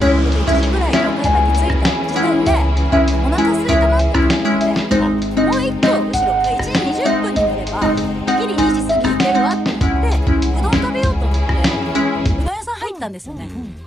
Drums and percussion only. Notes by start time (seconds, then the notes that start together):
0.02 closed hi-hat
0.32 closed hi-hat
0.63 closed hi-hat
0.93 snare, closed hi-hat
1.24 closed hi-hat
1.55 closed hi-hat
1.70 cross-stick
1.85 snare, closed hi-hat
2.16 closed hi-hat
2.46 closed hi-hat
2.77 closed hi-hat
3.08 closed hi-hat
3.38 closed hi-hat
3.69 closed hi-hat
3.99 closed hi-hat
4.15 cross-stick
4.30 snare, closed hi-hat
4.61 closed hi-hat
4.76 snare
4.91 closed hi-hat
5.22 closed hi-hat
5.53 closed hi-hat
5.83 snare, closed hi-hat
6.13 closed hi-hat
6.44 closed hi-hat
6.59 cross-stick
6.75 snare, closed hi-hat
7.06 closed hi-hat
7.36 closed hi-hat
7.67 closed hi-hat
7.97 closed hi-hat
8.28 closed hi-hat
8.59 closed hi-hat
8.89 closed hi-hat
9.05 cross-stick
9.20 snare, closed hi-hat
9.51 closed hi-hat
9.66 snare
9.81 kick, closed hi-hat
10.12 closed hi-hat
10.27 kick
10.42 closed hi-hat
10.73 kick, snare, closed hi-hat
11.03 kick, closed hi-hat
11.34 closed hi-hat
11.49 cross-stick
11.64 snare, closed hi-hat
11.95 closed hi-hat
12.26 kick, closed hi-hat